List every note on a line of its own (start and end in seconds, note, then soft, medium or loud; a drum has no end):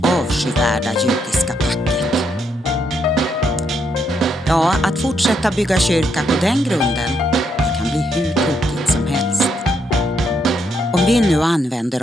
0.03 0.24 F1 loud
0.03 0.53 F3 medium
0.03 0.53 A#3 medium
0.03 0.54 D4 medium
0.03 snare loud
0.03 closed hi-hat medium
0.29 0.50 D3 medium
0.29 kick loud
0.29 closed hi-hat medium
0.43 snare soft
0.55 0.77 D#2 loud
0.55 1.56 G3 medium
0.55 1.56 A#3 medium
0.55 1.57 D#4 medium
0.55 0.97 D5 loud
0.55 kick medium
0.55 closed hi-hat medium
0.82 1.13 G2 medium
0.82 closed hi-hat medium
0.96 1.32 C5 loud
1.08 snare loud
1.08 closed hi-hat loud
1.34 1.44 F2 medium
1.34 1.89 C5 loud
1.34 kick medium
1.34 closed hi-hat medium
1.48 1.58 B1 medium
1.59 1.91 A#1 loud
1.59 2.34 F3 medium
1.59 2.35 A#3 medium
1.59 2.35 D4 medium
1.59 kick loud
1.59 closed hi-hat medium
1.87 2.35 D5 loud
1.87 kick medium
1.87 closed hi-hat medium
2.00 2.10 D2 medium
2.00 snare soft
2.12 2.38 F2 medium
2.12 snare loud
2.12 closed hi-hat medium
2.38 2.59 A#2 medium
2.38 closed hi-hat medium
2.64 2.85 C2 medium
2.64 3.39 D3 medium
2.64 3.39 D#3 medium
2.64 3.39 A#3 medium
2.64 3.06 F5 loud
2.64 closed hi-hat medium
2.90 3.22 D#2 medium
2.90 closed hi-hat medium
3.04 3.44 D#5 loud
3.17 snare loud
3.17 closed hi-hat loud
3.42 3.53 D2 medium
3.42 4.17 F3 medium
3.42 4.17 A#3 soft
3.42 4.17 D4 medium
3.42 3.91 F5 medium
3.42 kick loud
3.42 closed hi-hat medium
3.56 3.66 D#2 medium
3.69 4.00 D2 loud
3.69 closed hi-hat medium
3.94 4.43 C5 medium
3.94 closed hi-hat medium
4.08 4.23 F2 medium
4.08 snare soft
4.21 4.42 F1 medium
4.21 snare loud
4.21 closed hi-hat medium
4.47 4.67 D3 medium
4.47 kick loud
4.47 closed hi-hat medium
4.60 snare soft
4.72 4.83 D#2 medium
4.72 5.73 G3 medium
4.72 5.73 A#3 medium
4.72 5.73 D#4 medium
4.72 kick medium
4.72 closed hi-hat medium
4.85 4.96 D#3 medium
4.98 5.09 D#2 loud
4.98 closed hi-hat medium
5.11 5.32 F2 medium
5.25 snare loud
5.25 closed hi-hat loud
5.37 5.48 D#2 medium
5.51 5.71 B1 medium
5.51 closed hi-hat medium
5.75 6.07 A#1 loud
5.75 6.50 F3 medium
5.75 6.50 A#3 medium
5.75 6.51 D4 medium
5.75 kick loud
5.75 closed hi-hat medium
6.03 kick loud
6.03 closed hi-hat medium
6.15 6.26 D2 medium
6.15 snare soft
6.15 closed hi-hat soft
6.28 6.55 F2 medium
6.28 snare loud
6.28 closed hi-hat medium
6.55 6.76 A#2 medium
6.55 closed hi-hat medium
6.68 snare soft
6.80 7.01 C2 medium
6.80 7.55 D#3 medium
6.80 7.55 A#3 medium
6.80 7.55 D4 medium
6.80 7.17 G5 loud
6.80 closed hi-hat medium
7.06 7.37 D#2 medium
7.06 closed hi-hat medium
7.20 7.53 F5 loud
7.33 snare loud
7.33 closed hi-hat loud
7.52 7.59 E5 medium
7.59 7.69 D2 medium
7.59 8.13 F5 loud
7.59 kick loud
7.59 open hi-hat soft
7.71 7.82 D#2 medium
7.85 8.15 D2 loud
7.85 closed hi-hat medium
8.11 8.60 D5 medium
8.11 closed hi-hat medium
8.24 8.34 F2 medium
8.24 closed hi-hat soft
8.36 8.57 F1 loud
8.36 8.86 F3 medium
8.36 8.86 A#3 medium
8.36 8.86 D4 medium
8.36 snare loud
8.36 closed hi-hat medium
8.50 closed hi-hat medium
8.62 8.83 D3 medium
8.62 kick medium
8.62 closed hi-hat medium
8.75 snare soft
8.88 9.09 D#2 loud
8.88 9.62 G3 medium
8.88 9.63 A#3 medium
8.88 9.63 D#4 medium
8.88 kick medium
8.88 closed hi-hat medium
9.14 9.45 G2 medium
9.14 9.63 F5 loud
9.14 closed hi-hat medium
9.40 snare loud
9.40 closed hi-hat loud
9.66 9.77 F2 medium
9.66 9.72 G5 loud
9.66 kick loud
9.66 closed hi-hat medium
9.79 9.89 B1 medium
9.90 10.23 A#1 loud
9.90 10.65 F3 medium
9.90 10.66 A#3 medium
9.90 10.66 D4 medium
9.90 10.28 F5 loud
9.90 kick loud
9.90 closed hi-hat medium
10.19 kick medium
10.19 closed hi-hat medium
10.26 10.76 D5 medium
10.30 10.41 D2 medium
10.44 10.70 F2 medium
10.44 snare loud
10.44 closed hi-hat medium
10.58 closed hi-hat medium
10.70 10.91 A#2 medium
10.70 closed hi-hat medium
10.74 10.79 G5 medium
10.79 10.97 F5 medium
10.95 11.16 C2 loud
10.95 11.30 D#3 medium
10.95 11.31 A#3 medium
10.95 11.31 D4 medium
10.95 11.43 G5 loud
10.95 closed hi-hat medium
11.22 11.43 D#2 medium
11.22 closed hi-hat medium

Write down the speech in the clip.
avskyvärda judiska packet. Ja, att fortsätta bygga kyrka på den grunden, det kan bli hur tokigt som helst. Om vi nu använder